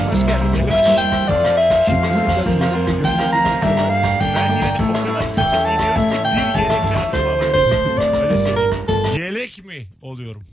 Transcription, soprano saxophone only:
0, 0, Header, 1, 2, 480
1, 0, Start_track
1, 0, Key_signature, -1, "minor"
1, 0, Tempo, 584795
1, 95, Time_signature, 4, 2, 24, 8
1, 7528, End_track
2, 0, Start_track
2, 0, Title_t, "Soprano saxophone"
2, 0, Program_c, 0, 64
2, 581, Note_on_c, 0, 76, 86
2, 797, Note_off_c, 0, 76, 0
2, 802, Note_on_c, 0, 79, 95
2, 1050, Note_on_c, 0, 74, 85
2, 1063, Note_off_c, 0, 79, 0
2, 1284, Note_off_c, 0, 74, 0
2, 1289, Note_on_c, 0, 76, 96
2, 1541, Note_on_c, 0, 77, 92
2, 1553, Note_off_c, 0, 76, 0
2, 2017, Note_off_c, 0, 77, 0
2, 2501, Note_on_c, 0, 79, 85
2, 2721, Note_off_c, 0, 79, 0
2, 2729, Note_on_c, 0, 82, 110
2, 2982, Note_on_c, 0, 76, 89
2, 2995, Note_off_c, 0, 82, 0
2, 3194, Note_off_c, 0, 76, 0
2, 3199, Note_on_c, 0, 77, 99
2, 3453, Note_on_c, 0, 79, 91
2, 3465, Note_off_c, 0, 77, 0
2, 3933, Note_off_c, 0, 79, 0
2, 4415, Note_on_c, 0, 79, 95
2, 4640, Note_on_c, 0, 81, 97
2, 4653, Note_off_c, 0, 79, 0
2, 4900, Note_on_c, 0, 76, 76
2, 4912, Note_off_c, 0, 81, 0
2, 5124, Note_off_c, 0, 76, 0
2, 5129, Note_on_c, 0, 79, 98
2, 5378, Note_on_c, 0, 81, 88
2, 5390, Note_off_c, 0, 79, 0
2, 5736, Note_off_c, 0, 81, 0
2, 5852, Note_on_c, 0, 72, 84
2, 6181, Note_off_c, 0, 72, 0
2, 6185, Note_on_c, 0, 72, 102
2, 6549, Note_on_c, 0, 74, 87
2, 6561, Note_off_c, 0, 72, 0
2, 7023, Note_off_c, 0, 74, 0
2, 7028, Note_on_c, 0, 70, 83
2, 7143, Note_off_c, 0, 70, 0
2, 7288, Note_on_c, 0, 69, 84
2, 7528, Note_off_c, 0, 69, 0
2, 7528, End_track
0, 0, End_of_file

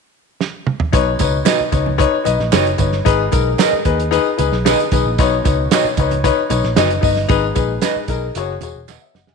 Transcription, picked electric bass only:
0, 0, Header, 1, 3, 480
1, 0, Start_track
1, 0, Key_signature, 5, "major"
1, 0, Tempo, 529568
1, 854, Time_signature, 4, 2, 24, 8
1, 8474, End_track
2, 0, Start_track
2, 0, Title_t, "Picked electric bass"
2, 0, Program_c, 0, 34
2, 847, Note_on_c, 0, 35, 97
2, 1039, Note_off_c, 0, 35, 0
2, 1085, Note_on_c, 0, 37, 72
2, 1278, Note_off_c, 0, 37, 0
2, 1561, Note_on_c, 0, 37, 80
2, 1852, Note_off_c, 0, 37, 0
2, 2057, Note_on_c, 0, 35, 80
2, 2152, Note_off_c, 0, 35, 0
2, 2174, Note_on_c, 0, 34, 65
2, 2271, Note_off_c, 0, 34, 0
2, 2291, Note_on_c, 0, 30, 77
2, 2484, Note_off_c, 0, 30, 0
2, 2528, Note_on_c, 0, 31, 84
2, 2722, Note_off_c, 0, 31, 0
2, 2775, Note_on_c, 0, 32, 96
2, 2967, Note_off_c, 0, 32, 0
2, 3017, Note_on_c, 0, 35, 93
2, 3208, Note_off_c, 0, 35, 0
2, 3493, Note_on_c, 0, 39, 78
2, 3781, Note_off_c, 0, 39, 0
2, 3981, Note_on_c, 0, 37, 89
2, 4077, Note_off_c, 0, 37, 0
2, 4102, Note_on_c, 0, 35, 80
2, 4292, Note_off_c, 0, 35, 0
2, 4460, Note_on_c, 0, 35, 85
2, 4556, Note_off_c, 0, 35, 0
2, 4577, Note_on_c, 0, 34, 91
2, 4675, Note_off_c, 0, 34, 0
2, 4701, Note_on_c, 0, 35, 101
2, 4891, Note_off_c, 0, 35, 0
2, 4945, Note_on_c, 0, 37, 82
2, 5133, Note_off_c, 0, 37, 0
2, 5412, Note_on_c, 0, 37, 83
2, 5699, Note_off_c, 0, 37, 0
2, 5897, Note_on_c, 0, 35, 103
2, 5993, Note_off_c, 0, 35, 0
2, 6024, Note_on_c, 0, 34, 76
2, 6118, Note_off_c, 0, 34, 0
2, 6137, Note_on_c, 0, 30, 78
2, 6327, Note_off_c, 0, 30, 0
2, 6373, Note_on_c, 0, 31, 84
2, 6564, Note_off_c, 0, 31, 0
2, 6613, Note_on_c, 0, 32, 98
2, 6804, Note_off_c, 0, 32, 0
2, 6855, Note_on_c, 0, 34, 86
2, 7045, Note_off_c, 0, 34, 0
2, 7325, Note_on_c, 0, 35, 91
2, 7517, Note_off_c, 0, 35, 0
2, 7577, Note_on_c, 0, 30, 98
2, 7764, Note_off_c, 0, 30, 0
2, 7815, Note_on_c, 0, 28, 90
2, 7909, Note_off_c, 0, 28, 0
2, 7939, Note_on_c, 0, 28, 84
2, 8124, Note_off_c, 0, 28, 0
2, 8292, Note_on_c, 0, 30, 80
2, 8385, Note_off_c, 0, 30, 0
2, 8412, Note_on_c, 0, 29, 72
2, 8474, Note_off_c, 0, 29, 0
2, 8474, End_track
3, 0, Start_track
3, 0, Title_t, "Muted picked electric bass strokes"
3, 1454, Note_on_c, 9, 29, 48
3, 1544, Note_off_c, 9, 29, 0
3, 3380, Note_on_c, 9, 29, 44
3, 3471, Note_off_c, 9, 29, 0
3, 5299, Note_on_c, 9, 29, 45
3, 5389, Note_off_c, 9, 29, 0
3, 7216, Note_on_c, 9, 29, 44
3, 7307, Note_off_c, 9, 29, 0
3, 8474, End_track
0, 0, End_of_file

